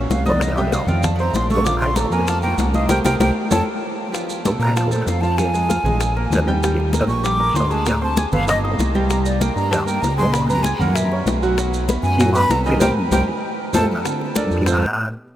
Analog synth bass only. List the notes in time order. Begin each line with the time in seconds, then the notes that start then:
0.10 C2
0.87 F2
1.33 A#1
2.11 F2
2.58 C2
2.89 C2
3.04 C2
3.19 C2
3.51 F2
4.59 A#2
5.07 F2
5.84 A#1
6.30 D#2
7.08 A#1
7.54 D2
8.32 G1
8.79 C2
9.56 G2
10.02 C#2
10.79 F#2
11.25 B1
12.03 F#2
12.49 C2
12.80 C2
13.11 C2
13.73 F2
14.51 F2